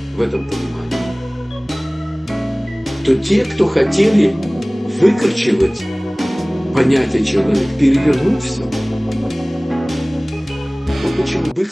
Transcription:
Already playing: C#2
0.35 G#4
0.51 A#1, snare, hi-hat pedal, ride
0.91 F#3 B3 E4 B4, snare, ride
1.09 B1
1.51 C#5
1.68 D#2 E5, snare, hi-hat pedal, ride
2.27 A#1 G#3 C#4 E4, ride
2.67 E4
2.86 C#2, snare, hi-hat pedal, ride
3.25 F#4, ride
3.44 D#2 G4, ride
3.84 D#3 G3 C#4 E4
4.02 E2, snare, hi-hat pedal, ride
4.35 F4
4.43 A#3 B3 F#4, ride
4.61 G#2, ride
5.02 G#3 B3 F#4 A#4
5.20 A#2, snare, hi-hat pedal, ride
5.60 G#4, kick, ride
5.79 F#2 D#4 F#4 B4, ride
6.18 F#2 F#3 G#3 B3 D#4 F#4 A#4, snare, ride
6.37 E2, hi-hat pedal
6.77 A3 C4 F#4, ride
6.96 D2, ride
7.36 D3 F#3 C4 E4
7.54 C2, snare, hi-hat pedal, ride
7.94 D3 F#3 C4 E4 G#4, ride
8.13 B1 C4 F#4 A4, ride
8.56 A3 C4 E4
8.72 A1, snare, hi-hat pedal, ride
9.12 B3 C#4, ride
9.16 F#4
9.30 E2, ride
9.70 E3 B3 C#4 G#4
9.88 D#2, snare, hi-hat pedal, ride
10.28 ride
10.32 G#4
10.46 C#2 G#4 B4, ride
10.87 G#3 C#4 E4, kick, crash
11.04 B1, hi-hat pedal
11.45 A#3 D#4 F#4, ride

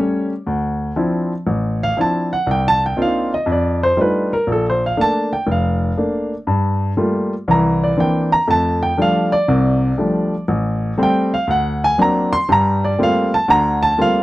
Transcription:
Already playing: G3 A3 C#4 C#5
0.47 D2
0.96 F3 C4 D4 E4
1.47 A1
1.83 F5
1.97 F3 C4 D4 E4
2.01 A5
2.33 F#5
2.47 C2
2.51 G5
2.68 A5
2.86 G5
2.97 A#3 C4 D4 D#4 F4
3.02 F5
3.34 D#5
3.46 F2
3.52 D5
3.83 C5
3.97 G3 A3 D4 D#4 F4
4.01 B4
4.33 A#4
4.47 A#1
4.52 A4
4.70 C5
4.86 F5
4.97 A3 A#3 D4
5.01 A5
5.33 G5
5.47 F1
5.52 F5
5.97 A3 A#3 D4
6.47 G2
6.97 G3 A3 A#3 F4
7.48 C2 E3 A#5
7.84 D5
7.97 E3 A#3 C4 D4 G5
8.32 A#5
8.47 F2 A3 A5
8.83 G5
8.97 F3 G3 A3 D4
9.02 F5
9.32 D5
9.48 C2 C3
9.98 F3 G3 A3 D4
10.48 A1
10.98 G3 A3 C4
11.03 G5
11.34 F5
11.47 D2 F#5
11.84 G#5
11.98 F#3 A#3 C4 D4 A#5
12.33 C6
12.49 G2 G3 A#5
12.84 D5
12.99 G3 A3 A#3 C4 F4
13.03 F5
13.34 A5
13.48 D2 D3 A#5
13.83 A5
13.98 G3 A3 A#3 C4 F4 F5

